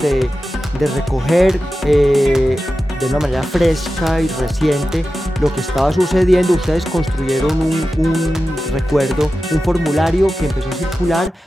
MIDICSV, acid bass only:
0, 0, Header, 1, 2, 480
1, 0, Start_track
1, 0, Tempo, 428571
1, 243, Time_signature, 4, 2, 24, 8
1, 12627, End_track
2, 0, Start_track
2, 0, Title_t, "Acid bass"
2, 0, Program_c, 0, 38
2, 2, Note_on_c, 0, 54, 106
2, 41, Note_off_c, 0, 54, 0
2, 122, Note_on_c, 0, 67, 110
2, 161, Note_off_c, 0, 67, 0
2, 242, Note_on_c, 0, 55, 84
2, 338, Note_off_c, 0, 55, 0
2, 362, Note_on_c, 0, 54, 102
2, 401, Note_off_c, 0, 54, 0
2, 482, Note_on_c, 0, 67, 101
2, 521, Note_off_c, 0, 67, 0
2, 602, Note_on_c, 0, 55, 76
2, 698, Note_off_c, 0, 55, 0
2, 722, Note_on_c, 0, 54, 104
2, 761, Note_off_c, 0, 54, 0
2, 842, Note_on_c, 0, 67, 103
2, 881, Note_off_c, 0, 67, 0
2, 962, Note_on_c, 0, 55, 84
2, 1059, Note_off_c, 0, 55, 0
2, 1082, Note_on_c, 0, 54, 102
2, 1121, Note_off_c, 0, 54, 0
2, 1202, Note_on_c, 0, 67, 100
2, 1241, Note_off_c, 0, 67, 0
2, 1322, Note_on_c, 0, 55, 77
2, 1418, Note_off_c, 0, 55, 0
2, 1442, Note_on_c, 0, 54, 103
2, 1481, Note_off_c, 0, 54, 0
2, 1562, Note_on_c, 0, 67, 104
2, 1601, Note_off_c, 0, 67, 0
2, 1682, Note_on_c, 0, 55, 84
2, 1778, Note_off_c, 0, 55, 0
2, 1802, Note_on_c, 0, 54, 104
2, 1840, Note_off_c, 0, 54, 0
2, 1922, Note_on_c, 0, 67, 102
2, 1961, Note_off_c, 0, 67, 0
2, 2042, Note_on_c, 0, 55, 79
2, 2138, Note_off_c, 0, 55, 0
2, 2162, Note_on_c, 0, 54, 105
2, 2201, Note_off_c, 0, 54, 0
2, 2282, Note_on_c, 0, 67, 104
2, 2321, Note_off_c, 0, 67, 0
2, 2402, Note_on_c, 0, 55, 79
2, 2498, Note_off_c, 0, 55, 0
2, 2522, Note_on_c, 0, 54, 102
2, 2561, Note_off_c, 0, 54, 0
2, 2642, Note_on_c, 0, 67, 104
2, 2681, Note_off_c, 0, 67, 0
2, 2762, Note_on_c, 0, 55, 77
2, 2859, Note_off_c, 0, 55, 0
2, 2883, Note_on_c, 0, 54, 108
2, 2921, Note_off_c, 0, 54, 0
2, 3002, Note_on_c, 0, 67, 103
2, 3041, Note_off_c, 0, 67, 0
2, 3122, Note_on_c, 0, 55, 79
2, 3218, Note_off_c, 0, 55, 0
2, 3242, Note_on_c, 0, 54, 100
2, 3281, Note_off_c, 0, 54, 0
2, 3363, Note_on_c, 0, 66, 76
2, 3459, Note_off_c, 0, 66, 0
2, 3483, Note_on_c, 0, 55, 79
2, 3547, Note_off_c, 0, 55, 0
2, 3602, Note_on_c, 0, 67, 100
2, 3667, Note_off_c, 0, 67, 0
2, 3722, Note_on_c, 0, 54, 106
2, 3818, Note_off_c, 0, 54, 0
2, 3842, Note_on_c, 0, 54, 104
2, 3906, Note_off_c, 0, 54, 0
2, 3962, Note_on_c, 0, 54, 81
2, 4059, Note_off_c, 0, 54, 0
2, 4083, Note_on_c, 0, 54, 99
2, 4121, Note_off_c, 0, 54, 0
2, 4203, Note_on_c, 0, 67, 106
2, 4241, Note_off_c, 0, 67, 0
2, 4323, Note_on_c, 0, 55, 76
2, 4419, Note_off_c, 0, 55, 0
2, 4443, Note_on_c, 0, 54, 105
2, 4481, Note_off_c, 0, 54, 0
2, 4563, Note_on_c, 0, 67, 101
2, 4601, Note_off_c, 0, 67, 0
2, 4683, Note_on_c, 0, 55, 81
2, 4779, Note_off_c, 0, 55, 0
2, 4803, Note_on_c, 0, 54, 104
2, 4841, Note_off_c, 0, 54, 0
2, 4923, Note_on_c, 0, 67, 105
2, 4961, Note_off_c, 0, 67, 0
2, 5042, Note_on_c, 0, 55, 83
2, 5138, Note_off_c, 0, 55, 0
2, 5162, Note_on_c, 0, 54, 100
2, 5201, Note_off_c, 0, 54, 0
2, 5283, Note_on_c, 0, 67, 102
2, 5321, Note_off_c, 0, 67, 0
2, 5403, Note_on_c, 0, 55, 81
2, 5499, Note_off_c, 0, 55, 0
2, 5523, Note_on_c, 0, 54, 100
2, 5561, Note_off_c, 0, 54, 0
2, 5643, Note_on_c, 0, 67, 106
2, 5681, Note_off_c, 0, 67, 0
2, 5763, Note_on_c, 0, 55, 81
2, 5859, Note_off_c, 0, 55, 0
2, 5883, Note_on_c, 0, 54, 105
2, 5921, Note_off_c, 0, 54, 0
2, 6003, Note_on_c, 0, 67, 104
2, 6041, Note_off_c, 0, 67, 0
2, 6122, Note_on_c, 0, 55, 80
2, 6219, Note_off_c, 0, 55, 0
2, 6242, Note_on_c, 0, 54, 100
2, 6281, Note_off_c, 0, 54, 0
2, 6362, Note_on_c, 0, 67, 106
2, 6401, Note_off_c, 0, 67, 0
2, 6482, Note_on_c, 0, 55, 81
2, 6579, Note_off_c, 0, 55, 0
2, 6603, Note_on_c, 0, 54, 103
2, 6641, Note_off_c, 0, 54, 0
2, 6723, Note_on_c, 0, 67, 108
2, 6761, Note_off_c, 0, 67, 0
2, 6843, Note_on_c, 0, 55, 79
2, 6939, Note_off_c, 0, 55, 0
2, 6963, Note_on_c, 0, 54, 98
2, 7001, Note_off_c, 0, 54, 0
2, 7082, Note_on_c, 0, 67, 105
2, 7121, Note_off_c, 0, 67, 0
2, 7202, Note_on_c, 0, 55, 76
2, 7298, Note_off_c, 0, 55, 0
2, 7322, Note_on_c, 0, 54, 102
2, 7361, Note_off_c, 0, 54, 0
2, 7443, Note_on_c, 0, 67, 101
2, 7481, Note_off_c, 0, 67, 0
2, 7563, Note_on_c, 0, 55, 82
2, 7659, Note_off_c, 0, 55, 0
2, 7683, Note_on_c, 0, 54, 103
2, 7721, Note_off_c, 0, 54, 0
2, 7803, Note_on_c, 0, 67, 109
2, 7841, Note_off_c, 0, 67, 0
2, 7923, Note_on_c, 0, 55, 82
2, 8019, Note_off_c, 0, 55, 0
2, 8043, Note_on_c, 0, 54, 102
2, 8081, Note_off_c, 0, 54, 0
2, 8163, Note_on_c, 0, 67, 100
2, 8201, Note_off_c, 0, 67, 0
2, 8283, Note_on_c, 0, 55, 78
2, 8379, Note_off_c, 0, 55, 0
2, 8403, Note_on_c, 0, 54, 100
2, 8441, Note_off_c, 0, 54, 0
2, 8523, Note_on_c, 0, 67, 105
2, 8561, Note_off_c, 0, 67, 0
2, 8644, Note_on_c, 0, 55, 82
2, 8739, Note_off_c, 0, 55, 0
2, 8764, Note_on_c, 0, 54, 105
2, 8802, Note_off_c, 0, 54, 0
2, 8883, Note_on_c, 0, 67, 98
2, 8921, Note_off_c, 0, 67, 0
2, 9003, Note_on_c, 0, 55, 80
2, 9099, Note_off_c, 0, 55, 0
2, 9123, Note_on_c, 0, 54, 100
2, 9161, Note_off_c, 0, 54, 0
2, 9243, Note_on_c, 0, 67, 103
2, 9281, Note_off_c, 0, 67, 0
2, 9363, Note_on_c, 0, 55, 81
2, 9459, Note_off_c, 0, 55, 0
2, 9483, Note_on_c, 0, 54, 102
2, 9521, Note_off_c, 0, 54, 0
2, 9603, Note_on_c, 0, 67, 103
2, 9641, Note_off_c, 0, 67, 0
2, 9723, Note_on_c, 0, 55, 83
2, 9819, Note_off_c, 0, 55, 0
2, 9843, Note_on_c, 0, 54, 97
2, 9881, Note_off_c, 0, 54, 0
2, 9963, Note_on_c, 0, 67, 103
2, 10001, Note_off_c, 0, 67, 0
2, 10083, Note_on_c, 0, 55, 78
2, 10179, Note_off_c, 0, 55, 0
2, 10203, Note_on_c, 0, 54, 103
2, 10241, Note_off_c, 0, 54, 0
2, 10323, Note_on_c, 0, 67, 96
2, 10361, Note_off_c, 0, 67, 0
2, 10443, Note_on_c, 0, 55, 78
2, 10539, Note_off_c, 0, 55, 0
2, 10563, Note_on_c, 0, 54, 104
2, 10601, Note_off_c, 0, 54, 0
2, 10683, Note_on_c, 0, 67, 100
2, 10721, Note_off_c, 0, 67, 0
2, 10803, Note_on_c, 0, 55, 80
2, 10899, Note_off_c, 0, 55, 0
2, 10923, Note_on_c, 0, 54, 104
2, 10961, Note_off_c, 0, 54, 0
2, 11043, Note_on_c, 0, 54, 74
2, 11107, Note_off_c, 0, 54, 0
2, 11163, Note_on_c, 0, 66, 106
2, 11227, Note_off_c, 0, 66, 0
2, 11283, Note_on_c, 0, 57, 102
2, 11347, Note_off_c, 0, 57, 0
2, 11403, Note_on_c, 0, 67, 79
2, 11499, Note_off_c, 0, 67, 0
2, 11523, Note_on_c, 0, 54, 105
2, 11561, Note_off_c, 0, 54, 0
2, 11643, Note_on_c, 0, 54, 82
2, 11707, Note_off_c, 0, 54, 0
2, 11763, Note_on_c, 0, 54, 101
2, 11801, Note_off_c, 0, 54, 0
2, 11883, Note_on_c, 0, 67, 107
2, 12002, Note_on_c, 0, 57, 101
2, 12019, Note_off_c, 0, 67, 0
2, 12067, Note_off_c, 0, 57, 0
2, 12123, Note_on_c, 0, 54, 107
2, 12161, Note_off_c, 0, 54, 0
2, 12243, Note_on_c, 0, 67, 103
2, 12363, Note_on_c, 0, 57, 101
2, 12380, Note_off_c, 0, 67, 0
2, 12427, Note_off_c, 0, 57, 0
2, 12483, Note_on_c, 0, 54, 105
2, 12521, Note_off_c, 0, 54, 0
2, 12627, End_track
0, 0, End_of_file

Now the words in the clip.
de, recoger eh, de una manera fresca y reciente lo que estaba sucediendo. Ustedes construyeron un, recuerdo, un formulario que empezó a circular